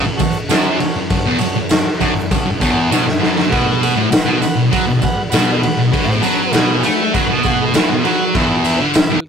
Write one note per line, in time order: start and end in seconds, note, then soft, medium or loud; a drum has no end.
0.05 0.18 F#2 medium
0.16 0.38 F#4 loud
0.16 0.38 A4 loud
0.16 0.38 C#5 loud
0.16 muted distorted electric guitar stroke medium
0.16 ride medium
0.16 tambourine medium
0.20 kick medium
0.48 0.79 F#2 medium
0.48 0.69 F#4 loud
0.48 0.69 A4 loud
0.48 0.70 C#5 loud
0.48 snare loud
0.48 ride medium
0.48 tambourine medium
0.78 0.99 F#4 medium
0.78 0.99 A4 medium
0.78 0.99 C#5 medium
0.78 muted distorted electric guitar stroke medium
0.78 ride medium
0.96 1.10 F#2 medium
1.09 1.25 F#2 medium
1.09 1.29 F#4 loud
1.09 1.29 A4 loud
1.09 1.30 C#5 loud
1.09 kick loud
1.09 ride medium
1.09 tambourine soft
1.26 1.39 E2 loud
1.38 1.54 F#2 medium
1.38 1.59 F#4 medium
1.38 1.59 A4 medium
1.38 1.59 C#5 medium
1.38 ride medium
1.38 tambourine medium
1.56 1.79 F#2 medium
1.69 1.89 F#4 medium
1.69 1.90 A4 medium
1.69 1.90 C#5 loud
1.69 snare loud
1.69 ride loud
1.69 tambourine medium
2.00 2.14 F#2 loud
2.00 2.20 F#4 medium
2.00 2.20 A4 medium
2.00 2.20 C#5 medium
2.00 kick medium
2.00 ride medium
2.00 tambourine medium
2.15 2.30 F#2 medium
2.31 2.45 F#2 medium
2.31 2.50 F#4 medium
2.31 2.51 A4 medium
2.31 2.51 C#5 medium
2.31 kick loud
2.31 ride medium
2.31 tambourine medium
2.46 2.60 F#2 medium
2.60 2.90 E2 loud
2.60 2.80 F#4 loud
2.60 2.80 A4 loud
2.60 2.81 C#5 loud
2.60 kick medium
2.60 ride medium
2.60 tambourine medium
2.90 3.05 B2 loud
2.90 3.10 F#4 loud
2.90 3.11 A4 loud
2.90 3.11 C#5 loud
2.90 snare medium
2.90 tambourine loud
3.06 3.18 F#2 medium
3.06 snare medium
3.19 3.49 F#2 loud
3.19 3.41 F#4 medium
3.19 3.41 A4 medium
3.19 3.41 B4 medium
3.19 snare medium
3.39 snare medium
3.50 3.95 B2 loud
3.50 3.71 F#4 loud
3.50 3.71 B4 medium
3.50 3.71 F#5 loud
3.50 kick loud
3.50 ride medium
3.82 4.02 F#4 medium
3.82 4.01 B4 medium
3.82 4.02 F#5 medium
3.82 ride medium
3.82 tambourine medium
3.96 4.10 A2 medium
4.10 4.31 F#4 medium
4.10 4.31 B4 medium
4.10 4.31 F#5 medium
4.10 muted distorted electric guitar stroke soft
4.10 snare loud
4.10 ride medium
4.10 tambourine medium
4.25 4.40 B2 medium
4.41 4.61 F#4 medium
4.41 4.62 B4 medium
4.41 4.62 F#5 medium
4.41 muted distorted electric guitar stroke medium
4.41 ride medium
4.41 tambourine medium
4.55 4.71 B2 medium
4.71 4.86 F#3 loud
4.71 4.92 F#4 medium
4.71 4.92 B4 medium
4.71 4.93 F#5 medium
4.71 kick loud
4.71 ride medium
4.71 tambourine medium
4.87 5.00 B2 medium
5.02 5.22 F#4 loud
5.02 5.22 B4 loud
5.02 5.23 F#5 loud
5.02 muted distorted electric guitar stroke medium
5.02 kick medium
5.02 ride medium
5.02 tambourine medium
5.30 5.62 B2 loud
5.30 5.51 F#4 loud
5.30 5.51 B4 loud
5.30 5.52 F#5 loud
5.30 ride loud
5.30 tambourine loud
5.34 snare loud
5.62 5.82 F#4 medium
5.62 5.82 B4 medium
5.62 5.82 F#5 medium
5.62 muted distorted electric guitar stroke medium
5.62 ride medium
5.77 5.92 B2 medium
5.91 6.07 D3 loud
5.91 6.12 F#4 loud
5.91 6.12 B4 medium
5.91 6.12 C#5 loud
5.91 kick loud
5.91 ride loud
6.07 6.22 A2 loud
6.20 6.52 F#3 loud
6.20 6.42 F#4 medium
6.20 6.42 B4 medium
6.20 6.42 A5 loud
6.20 ride medium
6.20 tambourine medium
6.51 6.82 B2 medium
6.51 6.72 F#4 medium
6.51 6.72 B4 medium
6.51 6.73 F#5 loud
6.51 snare loud
6.51 ride loud
6.51 tambourine medium
6.83 7.13 A3 medium
6.83 7.03 F#4 medium
6.83 7.03 B4 medium
6.83 7.04 G#5 loud
6.83 ride medium
6.83 tambourine medium
7.13 7.28 F#3 loud
7.13 7.33 F#4 medium
7.13 7.34 B4 medium
7.13 7.34 F#5 medium
7.13 kick loud
7.13 ride medium
7.13 tambourine medium
7.29 7.74 B2 loud
7.43 7.64 F#4 loud
7.43 7.65 B4 loud
7.43 7.64 F#5 loud
7.43 kick medium
7.43 ride medium
7.43 tambourine medium
7.74 7.89 E3 loud
7.74 7.94 F#4 loud
7.74 7.94 B4 medium
7.74 7.95 G#5 loud
7.74 snare loud
7.74 ride loud
7.74 tambourine medium
7.90 8.04 B2 loud
8.04 8.34 F#3 medium
8.04 8.24 F#4 medium
8.04 8.25 B4 medium
8.04 8.25 F#5 loud
8.04 ride medium
8.34 8.79 E2 loud
8.34 8.55 E4 loud
8.34 8.55 B4 medium
8.34 8.56 E5 loud
8.34 kick loud
8.34 ride medium
8.64 8.85 E4 medium
8.64 8.86 B4 medium
8.64 8.86 E5 loud
8.64 ride medium
8.64 tambourine medium
8.79 8.94 D3 medium
8.94 9.15 E4 medium
8.94 9.15 B4 medium
8.94 9.15 E5 medium
8.94 muted distorted electric guitar stroke medium
8.94 snare loud
8.94 ride loud
8.94 tambourine medium
9.10 9.20 E2 loud